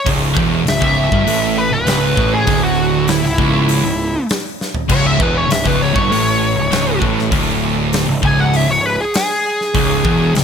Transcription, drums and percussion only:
0.06 kick, open hi-hat
0.37 kick
0.67 snare, open hi-hat
0.82 kick
1.12 kick
1.27 open hi-hat
1.87 snare, open hi-hat
2.17 kick
2.47 kick, open hi-hat
3.08 snare, open hi-hat
3.25 snare
3.38 kick
3.69 open hi-hat
4.29 snare, open hi-hat
4.61 snare
4.75 floor tom
4.89 kick, crash
5.20 kick
5.50 snare, open hi-hat
5.66 kick, snare
5.96 kick
6.12 open hi-hat
6.72 snare, open hi-hat
7.02 kick
7.19 snare
7.32 kick, open hi-hat
7.93 snare, open hi-hat
8.23 kick
8.53 open hi-hat
9.14 snare, open hi-hat
9.61 snare
9.75 kick, open hi-hat
10.05 kick
10.35 snare, open hi-hat

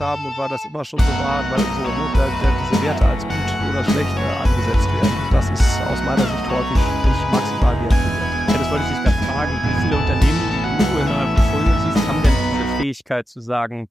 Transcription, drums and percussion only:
0.99 kick, crash
1.57 snare, open hi-hat
2.15 kick, open hi-hat
2.44 kick
2.73 snare, open hi-hat
3.01 kick
3.30 open hi-hat
3.88 snare, open hi-hat
4.45 kick, open hi-hat
4.74 kick
5.03 snare, open hi-hat
5.31 kick
5.60 kick, open hi-hat
6.17 snare, open hi-hat
6.75 kick, open hi-hat
7.04 kick
7.33 snare, open hi-hat
7.62 kick
7.90 kick, open hi-hat
8.48 snare, open hi-hat
9.06 kick, snare
9.21 snare
9.36 high tom
9.50 high tom
9.64 mid tom
9.78 mid tom
9.93 floor tom
10.07 floor tom
10.22 kick, crash
10.79 snare, open hi-hat
11.37 kick, open hi-hat
11.66 kick
11.96 snare, open hi-hat
12.24 kick, crash

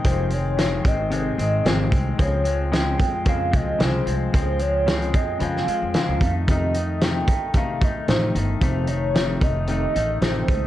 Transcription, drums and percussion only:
0.05 kick, closed hi-hat
0.30 closed hi-hat
0.58 snare, closed hi-hat
0.85 kick, closed hi-hat
1.11 closed hi-hat
1.39 closed hi-hat
1.66 snare, closed hi-hat
1.92 kick, closed hi-hat
2.19 kick, closed hi-hat
2.45 closed hi-hat
2.73 snare, closed hi-hat
3.00 kick, closed hi-hat
3.25 kick, closed hi-hat
3.53 kick, closed hi-hat
3.80 snare, closed hi-hat
4.07 closed hi-hat
4.34 kick, closed hi-hat
4.59 closed hi-hat
4.88 snare, closed hi-hat
5.02 closed hi-hat
5.14 kick, closed hi-hat
5.40 closed hi-hat
5.57 snare
5.68 closed hi-hat
5.94 snare, closed hi-hat
6.21 kick, closed hi-hat
6.48 kick, closed hi-hat
6.74 closed hi-hat
7.01 snare, closed hi-hat
7.28 kick, closed hi-hat
7.54 kick, closed hi-hat
7.81 kick, closed hi-hat
8.08 snare, closed hi-hat
8.35 closed hi-hat
8.61 kick, closed hi-hat
8.87 closed hi-hat
9.15 snare, closed hi-hat
9.41 kick, closed hi-hat
9.67 closed hi-hat
9.96 closed hi-hat
10.22 snare, closed hi-hat
10.48 kick, closed hi-hat

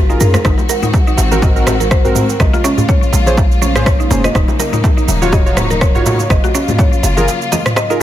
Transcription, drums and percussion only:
0.10 shaker
0.20 high conga, darbuka tek, darbuka dum, shaker
0.34 cross-stick, muted conga, high conga, shaker
0.45 kick, cross-stick, darbuka tek, shaker
0.58 darbuka ka, high conga, shaker
0.69 muted conga, darbuka tek, shaker
0.82 mid tom, high conga, shaker
0.94 kick, darbuka tek, shaker
1.07 muted conga, shaker
1.17 darbuka ka, high conga, darbuka tek, shaker
1.31 darbuka ka, low conga, shaker
1.42 kick, muted conga, darbuka tek, darbuka dum, shaker
1.56 shaker
1.67 cross-stick, mid tom, darbuka ka, high conga, darbuka tek, shaker
1.80 muted conga, low conga, shaker
1.91 kick, cross-stick, darbuka tek, shaker
2.05 darbuka dum, shaker
2.15 mid tom, high conga, darbuka tek, shaker
2.29 muted conga, shaker
2.40 kick, cross-stick, darbuka tek, shaker
2.54 darbuka ka, high conga, shaker
2.64 muted conga, darbuka tek, shaker
2.78 mid tom, high conga, darbuka dum, shaker
2.89 kick, darbuka tek, shaker
3.03 muted conga, shaker
3.13 darbuka ka, darbuka tek, shaker
3.26 darbuka ka, low conga, shaker
3.37 kick, muted conga, darbuka tek, shaker
3.52 shaker
3.62 darbuka tek, high conga, low conga, shaker
3.76 cross-stick, mid tom, muted conga, shaker
3.86 kick, cross-stick, darbuka tek, shaker
4.00 shaker
4.10 high conga, darbuka tek, darbuka dum, shaker
4.24 cross-stick, muted conga, high conga, shaker
4.35 kick, cross-stick, darbuka tek, shaker
4.48 darbuka ka, high conga, shaker
4.60 muted conga, darbuka tek, shaker
4.73 mid tom, high conga, shaker
4.84 kick, darbuka tek, shaker
4.98 muted conga, shaker
5.08 darbuka ka, high conga, darbuka tek, shaker
5.22 darbuka ka, low conga, shaker
5.32 kick, muted conga, darbuka tek, darbuka dum, shaker
5.47 shaker
5.57 cross-stick, mid tom, darbuka ka, high conga, darbuka tek, shaker
5.70 muted conga, low conga, shaker
5.81 kick, cross-stick, darbuka tek, shaker
5.95 darbuka dum, shaker
6.06 mid tom, high conga, darbuka tek, shaker
6.19 muted conga, shaker
6.30 kick, cross-stick, darbuka tek, shaker
6.44 darbuka ka, high conga, shaker
6.55 muted conga, darbuka tek, shaker
6.68 mid tom, high conga, darbuka dum, shaker
6.78 kick, darbuka tek, shaker
6.93 muted conga, shaker
7.03 darbuka ka, darbuka tek, high conga, shaker
7.17 darbuka ka, low conga, shaker
7.28 muted conga, darbuka tek, shaker
7.42 shaker
7.52 darbuka tek, high conga, low conga, shaker
7.66 cross-stick, mid tom, muted conga, shaker
7.76 cross-stick, darbuka tek, shaker
7.90 shaker

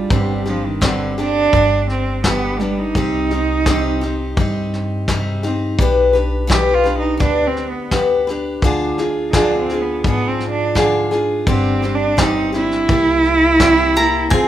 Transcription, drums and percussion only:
0.10 kick, snare
0.46 snare
0.82 kick, snare
1.18 snare
1.53 kick, snare
1.89 snare
2.24 kick, snare
2.60 snare
2.95 kick, snare
3.31 snare
3.66 kick, snare
4.02 snare
4.37 kick, snare
4.74 snare
5.08 kick, snare
5.43 snare
5.79 kick, snare
6.15 snare
6.50 kick, snare
6.85 snare
7.20 kick, snare
7.57 snare
7.91 kick, snare
8.28 snare
8.62 kick, snare
8.98 snare
9.33 kick, snare
9.69 snare
10.04 kick, snare
10.40 snare
10.75 kick, snare
11.12 snare
11.47 kick, snare
11.83 snare
12.18 kick, snare
12.54 snare
12.71 snare
12.89 kick, snare
13.24 snare
13.60 kick, snare
13.95 snare
14.31 kick, snare

